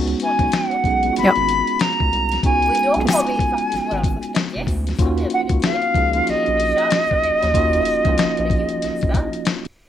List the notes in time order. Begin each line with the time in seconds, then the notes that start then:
Already playing: C#2 G#3 B3 C#4 D#4 F#4
0.07 closed hi-hat
0.20 G#5, closed hi-hat
0.39 B1 G#3 B3 C#4 D#4 F#4, kick, closed hi-hat
0.52 F#5, finger snap, snare, closed hi-hat
0.71 closed hi-hat
0.84 B1 G#3 B3 C#4 D#4 G#4, kick, closed hi-hat
1.03 G#3 B3 C#4 D#4 F4, closed hi-hat
1.13 F#4, closed hi-hat
1.17 G#1 B5, snare
1.35 G#1, closed hi-hat
1.49 closed hi-hat
1.67 closed hi-hat
1.79 A#5, finger snap, snare, closed hi-hat
2.00 C#2, kick
2.12 C2, closed hi-hat
2.32 snare, closed hi-hat
2.43 C#2 G#3 B3 C#4 D#4 F#4 G#5, kick, closed hi-hat
2.62 closed hi-hat
2.75 closed hi-hat
2.94 B1 G#3 B3 C#4 D#4 F4, closed hi-hat
3.07 G#5, finger snap, snare, closed hi-hat
3.27 closed hi-hat
3.39 kick, closed hi-hat
3.58 closed hi-hat
3.72 G#1, snare, closed hi-hat
3.91 G#1, closed hi-hat
4.04 kick, closed hi-hat
4.23 closed hi-hat
4.35 finger snap, snare, closed hi-hat
4.56 F1
4.67 D2, kick, closed hi-hat
4.87 snare, closed hi-hat
4.99 D#2 A#3 C#4 D#4 F4 F#4, kick, closed hi-hat
5.18 closed hi-hat
5.30 F#5, closed hi-hat
5.49 C#2 A#3 C#4 D#4 F4 F#4, kick, closed hi-hat
5.62 F5, finger snap, snare, closed hi-hat
5.82 closed hi-hat
5.95 C#2 F3 A#3 C#4 D#4 G#4, kick, closed hi-hat
6.13 A#3 C#4 D#4 F4, closed hi-hat
6.23 F#4, closed hi-hat
6.28 A#1 D#5, snare
6.46 A#1, closed hi-hat
6.60 closed hi-hat
6.78 closed hi-hat
6.91 finger snap, snare, closed hi-hat
7.11 kick
7.24 D#2, closed hi-hat
7.42 D#2, snare, closed hi-hat
7.54 D#2 A#3 C#4 D#4 F4 F#4, kick, closed hi-hat
7.73 closed hi-hat
7.85 closed hi-hat
8.05 C#2 F3 A#3 C#4 D#4 F4, kick, closed hi-hat
8.18 A#1, finger snap, snare, closed hi-hat
8.37 A#1, closed hi-hat
8.50 kick, closed hi-hat
8.69 closed hi-hat
8.82 A#1, snare, closed hi-hat
9.01 A#1, kick, closed hi-hat
9.14 kick, closed hi-hat
9.33 closed hi-hat
9.45 finger snap, snare, closed hi-hat